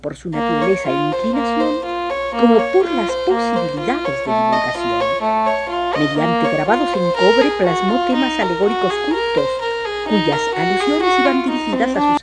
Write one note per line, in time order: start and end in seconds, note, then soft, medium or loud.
0.34 0.61 A#3 medium
0.62 0.87 C#5 soft
0.87 1.11 F4 soft
1.12 1.37 C5 soft
1.35 1.60 A#3 medium
1.60 1.85 C5 soft
1.85 2.09 F4 soft
2.10 2.34 C#5 soft
2.35 2.58 A#3 soft
2.59 2.83 C#5 soft
2.83 3.06 F4 soft
3.09 3.32 C5 medium
3.31 3.55 A#3 medium
3.56 3.80 C5 soft
3.80 4.03 F4 soft
4.05 4.28 C#5 soft
4.28 4.51 A3 medium
4.53 4.76 D#5 soft
4.78 5.00 F4 soft
5.01 5.24 C#5 medium
5.22 5.46 A3 soft
5.46 5.71 C#5 medium
5.69 5.94 F4 soft
5.95 6.19 D#5 soft
6.18 6.43 A#3 medium
6.44 6.68 C#5 medium
6.68 6.92 F4 soft
6.94 7.17 C5 medium
7.17 7.41 A#4 medium
7.41 7.66 G#4 medium
7.66 7.90 F#4 soft
7.89 8.15 F4 medium
8.15 8.40 D#4 medium
8.41 8.66 A#4 medium
8.65 8.89 F#4 medium
8.90 9.14 G#4 medium
9.13 9.37 A#4 medium
9.37 9.61 C5 medium
9.62 9.85 A#4 soft
9.85 10.09 G#4 soft
10.09 10.32 D#4 medium
10.33 10.56 A#4 medium
10.55 10.79 F#4 medium
10.81 11.04 G#4 medium
11.02 11.26 F#4 medium
11.25 11.50 F4 medium
11.50 11.73 D#4 soft
11.72 11.97 C4 medium
11.96 12.17 D4 medium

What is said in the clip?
por su naturaleza e inclinación como por las posibilidades de divulgación. Mediante grabados en cobre plasmó temas alegóricos cultos, cuyas alusiones iban dirigidas a sus